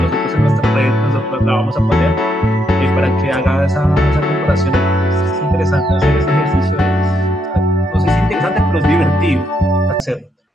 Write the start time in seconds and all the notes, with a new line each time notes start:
Already playing: F#4 C#5 A5
0.12 F#3 A3 C#4 E4 A4
0.38 A2
0.63 A2 F#3 A3 C#4 E4 B4 B5
1.40 A2
1.79 A2
1.91 E2 F#3 A3 C#4 E4 A4
2.17 F#3 A3 C#4 E4 A4 E5
2.43 A2
2.68 F#2 F#3 A3 C#4 E4 A4 E5 A5
3.46 F#2
3.84 F#2
3.96 C#2 F#3 A3 C#4 E4 A4
4.22 F#3 A3 C#4 E4 A4
4.48 F#2
4.73 F#2 F#3 A3 C#4 E4 B4
5.51 F#2
5.89 F#2
6.02 C#2 F#3 A3 C#4 E4 A4
6.27 F#3 A3 C#4 E4 A4
6.53 F#2
6.79 F#2 A3 D4 F#4 D5 A5
7.56 F#2
7.94 F#2
8.07 A1 A3 D4 F#4
8.33 A3 D4 F#4
8.58 F#2
8.84 F#2 A3 D4 F#4
9.61 F#2